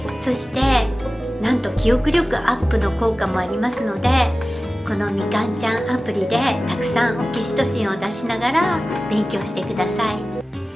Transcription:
0.00 0.58 D#2 medium
0.00 0.60 C#3 medium
0.00 0.59 D#3 medium
0.00 1.73 G#3 medium
0.00 0.60 A#3 medium
0.00 0.61 A#3 medium
0.00 0.61 C#4 medium
0.00 0.62 D#4 medium
0.00 0.62 G#4 medium
0.05 0.15 C#4 medium
0.05 0.15 G#4 medium
0.05 finger snap medium
0.05 cross-stick medium
0.34 0.44 B3 medium
0.34 0.43 G#4 medium
0.34 finger snap medium
0.34 cross-stick medium
0.60 1.73 G#1 medium
0.60 1.73 F#3 medium
0.60 1.74 B3 medium
0.60 2.61 B3 medium
0.60 2.61 D#4 medium
0.60 1.75 D#4 medium
0.60 1.76 F#4 medium
0.60 1.22 G#4 medium
0.65 1.76 G#4 medium
0.91 1.01 D#4 medium
0.91 1.00 B4 medium
1.06 1.15 E4 medium
1.06 1.14 C#5 medium
1.06 finger snap medium
1.06 cross-stick loud
1.20 1.29 F#4 medium
1.20 1.61 B4 medium
1.20 1.29 D#5 medium
1.48 1.58 D#4 medium
1.48 1.57 B4 medium
1.48 finger snap medium
1.48 cross-stick medium
1.63 1.72 E4 medium
1.63 1.72 C#5 medium
1.63 1.70 C#5 loud
1.75 2.59 E1 medium
1.75 2.58 E3 medium
1.75 4.03 E3 medium
1.75 4.03 G#3 medium
1.75 2.60 B3 medium
1.75 2.63 D#4 medium
1.75 2.63 G#4 medium
1.75 1.95 G#4 medium
1.75 1.94 D#5 medium
1.75 2.30 D#5 medium
2.33 finger snap medium
2.33 cross-stick medium
2.60 4.01 C#2 medium
2.60 5.03 C#3 medium
2.60 4.01 E3 medium
2.60 4.02 B3 medium
2.60 4.04 B3 medium
2.60 4.03 C#4 medium
2.60 2.72 E4 medium
2.60 2.71 B4 medium
2.60 3.48 B4 medium
2.65 4.04 G#4 medium
3.20 3.29 E4 medium
3.20 3.29 C#5 medium
3.34 3.43 F#4 medium
3.34 3.43 D#5 medium
3.34 finger snap medium
3.34 cross-stick loud
3.48 3.58 G#4 medium
3.48 3.78 B4 medium
3.48 3.57 E5 medium
3.77 3.86 E4 medium
3.77 3.86 C#5 medium
3.77 4.05 C#5 loud
3.77 finger snap medium
3.77 cross-stick medium
4.03 5.16 D#2 medium
4.03 5.16 D#3 medium
4.03 5.03 G#3 medium
4.03 5.17 A#3 medium
4.03 5.03 A#3 medium
4.03 5.18 C#4 medium
4.03 5.03 D#4 medium
4.03 4.32 C#5 loud
4.08 5.19 G#4 medium
4.20 4.29 E4 medium
4.20 4.28 C#5 medium
4.34 4.43 C#4 medium
4.34 4.43 A#4 medium
4.34 4.87 A#4 medium
5.18 6.33 D#3 medium
5.18 5.97 F#3 medium
5.18 5.98 G#3 medium
5.18 10.41 G#3 medium
5.18 5.98 B3 medium
5.18 6.33 B3 medium
5.18 5.98 D#4 medium
5.18 6.33 F#4 medium
5.18 5.79 G#4 loud
5.18 5.99 G#4 medium
5.78 6.22 B4 loud
6.21 6.80 C#5 loud
6.33 6.56 E3 medium
6.33 7.19 E3 medium
6.33 6.57 G#3 medium
6.33 8.60 B3 medium
6.33 6.57 B3 medium
6.33 7.19 D#4 medium
6.33 6.57 D#4 medium
6.33 6.58 G#4 medium
6.61 7.17 E3 medium
6.61 7.18 G#3 medium
6.61 7.18 B3 medium
6.61 7.20 D#4 medium
6.61 7.20 B4 medium
6.78 6.92 B4 loud
6.92 7.48 G#4 medium
7.19 9.74 C#3 medium
7.19 8.11 E3 medium
7.19 8.11 G#3 medium
7.19 8.11 B3 medium
7.19 8.12 C#4 medium
7.19 8.61 E4 medium
7.19 8.12 G#4 medium
7.50 9.45 G#4 medium
8.61 8.85 D#3 loud
8.61 8.85 G#3 medium
8.61 8.86 A#3 medium
8.61 9.76 A#3 medium
8.61 8.86 C#4 medium
8.61 9.75 D#4 medium
8.61 8.86 G#4 loud
8.90 9.49 D#3 medium
8.90 9.49 G#3 medium
8.90 9.50 A#3 medium
8.90 9.50 C#4 medium
8.90 9.50 G#4 loud
9.75 10.41 F#3 medium
9.75 10.41 G#3 medium
9.75 10.41 B3 medium
9.75 10.41 D#4 medium
9.75 10.41 F#4 medium
9.75 10.41 G#4 medium
9.75 10.36 G#4 medium
10.35 10.41 B4 loud

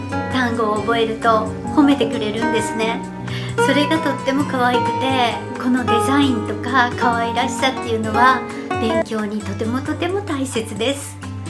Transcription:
0.00 0.12 C#3 medium
0.00 0.13 G#3 medium
0.00 0.13 C#4 medium
0.11 1.22 F#2 medium
0.11 1.60 C#4 medium
0.49 1.23 B3 soft
0.88 1.24 C#3 soft
1.26 2.38 F#2 medium
1.64 2.39 A#3 soft
1.64 1.82 G#5 medium
1.83 2.01 F#5 medium
2.02 2.39 C#3 soft
2.02 2.38 C#5 medium
2.41 3.18 B2 medium
2.41 3.61 D#4 medium
2.81 3.57 F#3 soft
3.19 3.95 B2 soft
3.58 4.33 F#3 medium
3.58 4.73 B4 medium
3.96 4.71 B2 soft
4.35 4.72 F#3 soft
4.73 6.96 G#2 medium
4.73 5.87 A#4 medium
5.11 5.85 G#3 soft
5.49 6.97 B3 soft
5.87 6.62 G#3 medium
5.87 6.68 G#4 medium
6.26 6.99 D#4 soft
6.63 7.00 G#3 soft
7.01 9.02 F#2 medium
7.01 7.79 A#4 medium
7.40 8.14 A#3 medium
7.77 8.52 C#4 medium
7.77 7.87 F#4 medium
8.14 8.90 A#3 medium
8.14 8.70 G#4 medium
8.53 9.02 C#4 medium
8.71 8.90 F#4 medium
8.90 9.02 A#3 soft
8.90 9.02 E4 medium

